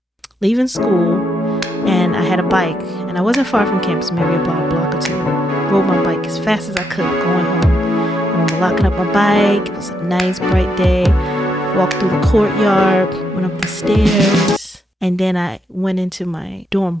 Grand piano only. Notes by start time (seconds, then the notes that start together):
0.75 E3 A3 C#4 G#4
1.82 E3 A3 C#4 G#4
2.46 F#3 B3 D4 A4
3.54 F#3 B3 D4 A4
4.17 D3 B3 C#5
4.22 A4
5.26 D3 B3 C#4 A4
5.89 E3 B3 C#4
5.93 G#4
7.07 E3 B3 C#4 G#4
7.60 E3 A3 C#4 G#4
8.67 E3 A3 C#4
8.72 G#4
9.32 F#3 B3 D4
9.36 A4
10.40 F#3 B3 D4 A4
11.03 D3 B3 C#5
11.07 A4
12.11 D3 B3 C#4 A4
12.75 E3 B3 C#4 G#4
13.82 E3 B3 C#4 G#4
14.46 E3 A3 C#4 G#5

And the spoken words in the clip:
leaving school and I had a bike and I wasn't far from campus, maybe a block, block or two. And I rode my bike as fast as I could going home. I remember locking up my bike. It was a nice, bright day. Walked through the courtyard, went up the stairs, and then I went into my dorm